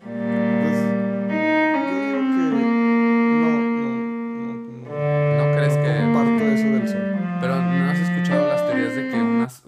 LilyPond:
\new Staff \with { instrumentName = "Cello" } { \time 3/4 \key bes \dorian \tempo 4 = 77 <bes, g>4. ees'8 des'8 c'8 | bes2~ bes8 r8 | \key f \major d4. bes8 a8 g8 | f4. d'8 c'8 bes8 | }